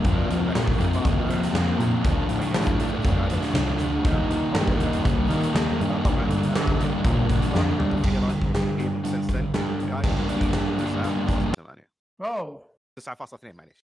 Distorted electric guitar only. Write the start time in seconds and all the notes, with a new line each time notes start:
0.05 F2 C3 F3 A#3 C4
0.30 F3 A#3 C4
0.54 C3 F3 A#3 C4
0.80 F2 C3 F3 A#3 C4
1.04 C3 F3 A#3 C4
1.30 F3 A#3 C4
1.55 F2 C3 F3 A#3 C4
1.79 F3 A#3 C4
2.04 D3 F3 A3 D4
2.29 F3 A3 D4
2.54 D3 F3 A3 D4
2.79 D3 F3 A3 D4
3.04 D3 F3 A3 D4
3.29 F3 A3 D4
3.55 D3 F3 A3 D4
3.80 F3 A3 D4
4.05 D#3 G3 A#3 D#4
4.29 G3 A#3 D#4
4.54 D#3 G3 A#3 D#4
4.79 D#3 G3 A#3 D#4
5.04 D#3 G3 A#3 D#4
5.29 G3 A#3 D#4
5.53 D#3 G3 A#3 D#4
5.79 G3 A#3 D#4
6.03 G2 D3 G3 A#3 D4
6.30 G3 A#3 D4
6.53 D3 G3 A#3 D4
6.79 G2 D3 G3 A#3 D4
7.04 D3 G3 A#3 D4
7.29 G3 A#3 D4
7.54 G2 D3 G3 A#3 D4
7.78 G3 A#3 D4
8.04 G2 D3 G3
8.29 G2 D3
8.54 G2 D3
8.78 G2 D3
9.03 G2 D3
9.29 G2 D3
9.54 G2 D3 G3
9.79 G2 D3
10.04 G2 D3 G3 A#3 D4
10.29 G2 D3 G3 A#3 D4
10.53 G2 D3 G3 A#3 D4
10.78 G2 D3 G3 A#3 D4
11.03 G2 D3 G3 A#3 D4
11.27 G2 D3 G3 A#3 D4
11.51 G2